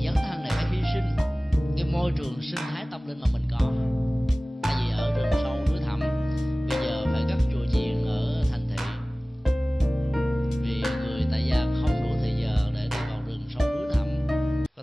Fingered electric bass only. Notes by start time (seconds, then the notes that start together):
Already playing: A#1
0.51 A1
1.19 C#2
1.53 C2
2.23 muted fingered electric bass stroke
3.26 B1
3.60 A#1
4.65 A1
5.33 C#2
5.67 C2
7.05 D#2
7.40 B1
7.74 A#1
9.47 C#2
9.81 C2
11.19 D#2
11.54 B1
11.88 A#1
13.60 C#2
13.94 C2